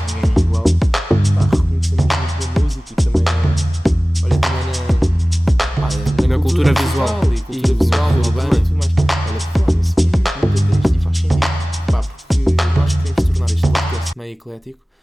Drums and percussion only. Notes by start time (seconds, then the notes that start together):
0.08 cabasa
0.23 kick, cabasa
0.36 kick, cabasa
0.54 cabasa
0.66 cabasa
0.82 kick, cabasa
0.95 clap, cabasa
1.11 low conga
1.25 cabasa
1.40 low conga, cabasa
1.53 kick, cabasa
1.83 cabasa
1.98 low conga, cabasa
2.11 clap, cabasa
2.28 cabasa
2.41 cabasa
2.56 kick, cabasa
2.70 cabasa
2.86 cabasa
2.98 kick, cabasa
3.16 cabasa
3.27 clap, cabasa
3.44 low conga
3.57 cabasa
3.74 cabasa
3.85 kick, cabasa
4.15 cabasa
4.31 low conga, cabasa
4.44 clap, cabasa
4.61 cabasa
4.74 cabasa
4.89 kick, cabasa
5.02 kick, cabasa
5.19 cabasa
5.32 cabasa
5.47 kick, cabasa
5.60 clap, cabasa
5.77 low conga
5.90 cabasa
6.06 low conga, cabasa
6.19 kick, cabasa
6.49 cabasa
6.64 low conga, cabasa
6.77 clap, cabasa
6.94 cabasa
7.07 cabasa
7.22 kick, cabasa
7.36 cabasa
7.52 cabasa
7.64 kick, cabasa
7.81 cabasa
7.93 clap, cabasa
8.10 low conga
8.23 cabasa
8.40 cabasa
8.52 kick, cabasa
8.82 cabasa
8.97 low conga, cabasa
9.10 clap, cabasa
9.27 cabasa
9.40 cabasa
9.55 kick, cabasa
9.68 kick, cabasa
9.85 cabasa
9.98 cabasa
10.14 kick, cabasa
10.26 clap, cabasa
10.43 low conga
10.56 cabasa
10.72 low conga, cabasa
10.85 kick, cabasa
11.15 cabasa
11.30 low conga, cabasa
11.43 clap, cabasa
11.60 cabasa
11.73 cabasa
11.88 kick, cabasa
12.02 cabasa
12.19 cabasa
12.30 kick, cabasa
12.48 cabasa
12.60 clap, cabasa
12.76 low conga
12.89 cabasa
13.06 cabasa
13.18 kick, cabasa
13.35 cabasa
13.48 cabasa
13.63 low conga, cabasa
13.76 clap, cabasa
13.93 cabasa
14.06 cabasa